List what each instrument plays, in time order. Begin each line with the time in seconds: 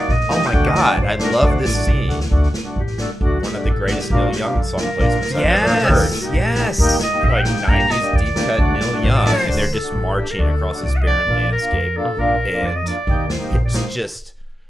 Already playing: accordion A#3 D#4
0.00 accordion F#4, clarinet D5
0.08 upright bass A#1, clarinet D#5, kick, snare
0.20 snare
0.28 accordion A#3 D#4 G4, snare
0.34 clarinet D#5
0.42 clarinet G5, snare
0.52 upright bass D2, accordion A3 D4 F#4, kick
0.67 clarinet D#5
0.75 clarinet D5, snare
0.84 accordion A3 D4 F#4, snare
0.97 upright bass A1, kick
1.02 clarinet C5
1.19 accordion A3 D4 F#4, snare
1.23 clarinet A#4
1.31 clarinet C5, snare
1.40 upright bass D2, accordion A3 D4 F#4, kick
1.46 clarinet D5
1.51 clarinet C5
1.60 clarinet D5
1.64 upright bass A1, snare
1.74 accordion A3 D4 F#4
1.87 upright bass C2, kick
2.07 upright bass D2, accordion A3 D4 F#4, snare
2.21 snare
2.31 upright bass D2, accordion A3 D4 F#4, kick
2.43 snare
2.54 snare
2.64 accordion A3 D4 F#4
2.76 upright bass A1, clarinet G4, kick
2.87 snare
2.98 accordion A3 D4 F#4, clarinet A4, snare
3.21 upright bass D2, accordion A3 D4 F#4, clarinet F#4, kick
3.43 clarinet G4, snare
3.53 accordion A3 D4 F#4
3.65 upright bass A1, clarinet A4, kick
3.87 accordion A3 D4 F#4, snare
3.93 clarinet A4
3.99 clarinet G4, snare
4.10 upright bass A#1, accordion A#3 D4 F4, clarinet F#4, kick
4.32 clarinet G4, snare
4.44 accordion A#3 D4 F4
4.55 upright bass F2, clarinet A4, kick
4.77 accordion A#3 D4 F4, snare
4.81 clarinet A#4
4.99 upright bass A#1, accordion A#3 D4 F4, kick, snare
5.11 snare
5.21 snare
5.31 accordion A#3 D4 F4, clarinet C5, snare
5.44 upright bass F2, kick
5.55 snare
5.66 accordion A#3 D4 F4, snare
5.77 clarinet A#4, snare
5.89 upright bass D#2, accordion A#3 D#4 G4, clarinet A4, kick, snare
6.00 snare
6.11 snare
6.21 accordion A#3 D#4, clarinet G4
6.25 accordion G4
6.34 upright bass A#1, kick
6.55 accordion A#3 D#4 G4, snare
6.78 upright bass D#2, accordion A#3 D#4 G4, kick
6.90 snare
6.99 clarinet D#5, snare
7.12 accordion A#3 D#4 G4, snare
7.23 upright bass A#1, clarinet G5, kick
7.45 accordion A#3 D#4 G4, snare
7.56 snare
7.68 upright bass G2, accordion A#3 D4 G4, clarinet A#5, kick
7.79 snare
7.90 clarinet D#5, snare
8.01 accordion A#3 D4 G4, snare
8.13 upright bass D#2, clarinet D5, kick
8.24 snare
8.35 accordion A#3 D4 G4, snare
8.57 upright bass D2, accordion A3 D4 F#4, kick
8.81 snare
8.92 accordion A3 D4 F#4
9.03 upright bass A1, clarinet C5, kick
9.16 clarinet D5
9.25 accordion A3 D4 A4, clarinet C5, snare
9.38 snare
9.47 upright bass D2, accordion A3 D4 F#4
9.73 clarinet A4
9.82 accordion A3 D4 F#4
9.92 upright bass A1
10.15 accordion A3 D4 A4, clarinet G4
10.31 clarinet A#4
10.37 upright bass D2, accordion A3 D4 F#4, clarinet A4
10.72 accordion A3 D4 F#4
10.83 upright bass C2, clarinet D5
10.96 clarinet F#5
11.01 clarinet D#5
11.06 accordion A3 D4 F#4, clarinet D5
11.27 upright bass A#1, accordion A#3 D4 F4
11.52 clarinet A#4
11.61 accordion A#3 D4 F4
11.72 upright bass F2
11.95 accordion A#3 D4 F4, clarinet A4
12.17 upright bass A#1, accordion A#3 D4 F4, clarinet A#4
12.52 accordion A#3 D4 F4
12.63 upright bass F2, clarinet D5
12.76 clarinet D#5
12.85 accordion A#3 D4 F4, clarinet D5
13.07 upright bass D#2, accordion A#3 D#4 G4, kick
13.30 clarinet C5, snare
13.39 accordion A#3 D#4 G4, snare
13.52 upright bass A#1, clarinet C5, kick
13.65 clarinet D5
13.72 accordion A#3 D#4 G4, clarinet C5, snare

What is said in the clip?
oh my god, I love this scene. One of the greatest Neil Young song placements I've ever heard. yes, yes. Like '90s deep cut Neil Young, and they're just marching across this barren landscape, mm-hmm. and it's just,